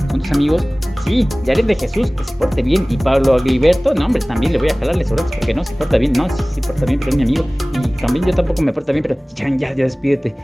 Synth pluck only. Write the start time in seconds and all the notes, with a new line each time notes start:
0.10 F4
0.34 F4
0.58 G#4
0.83 F4
1.07 F4
1.31 G#4
1.55 F4
1.79 F4
2.03 G#4
2.28 F4
2.52 F4
2.76 G#4
3.00 F4
3.24 F4
3.48 G#4
3.73 F4
3.97 F4
4.21 G#4
4.45 F4
4.70 F4
4.94 G#4
5.18 F4
5.42 F4
5.66 G#4
5.91 F4
6.15 F4
6.39 G#4
6.63 F4
6.87 F4
7.12 C5
7.36 F4
7.60 F4
7.74 F4
8.08 F4
8.32 F4
8.47 G#4